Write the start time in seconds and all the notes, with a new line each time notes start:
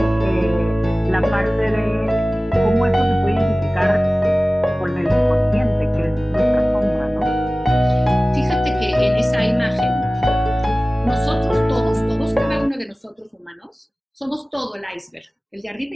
Already playing: A1 C#5
0.00 A2 C#4 E4 A4
0.20 A4
0.41 A3 E4
0.83 E3 A4
1.05 E4
1.23 A2 C#4 E4 A4 C#5
1.46 A4
1.67 A3 E4
2.08 E3 A4 E5
2.32 E4
2.52 F#1 F#3 F#4 A#4 E5
2.56 A#4
2.76 A#4
2.94 C#4 A#4 F#5
3.36 C#3 A#4 E5
3.62 A#4
3.80 F#3 F#4 A#4 D#5
4.04 A#4
4.22 C#4 A#4 D#5
4.64 C#3 C#5
4.68 A#4
4.88 A#4
5.06 G#1 D#5
5.10 G#2 B3 D#4 A#4 B4
5.52 G#3 D#4
5.94 D#3
6.17 D#4
6.34 G#2 D#5
6.38 B3 D#4 A#4
6.60 A#4
6.82 G#3 D#4
7.21 D#3 F#5
7.26 A#4
7.47 D#4
7.66 B1 B2 D#4 F#4 F#5
7.70 B4 D#5
7.90 B4
8.06 F#3 F#4 G#5
8.50 B2 B4 F#5
8.74 F#4
8.93 B2 D#4 D#5
8.97 F#4 B4
9.17 B4
9.38 F#3 F#4
9.79 B2 F#5
10.02 A#2
10.23 A1 A2 C#4 E4 A4 F#5
10.27 C#5
10.46 A4
10.64 A3 E4 G#5
11.07 E3 A4 F#5
11.31 E4
11.50 A2 C#4 A4
11.54 E4
11.74 E4
11.95 A3 E4
12.37 E3 A4 C#5
12.60 E4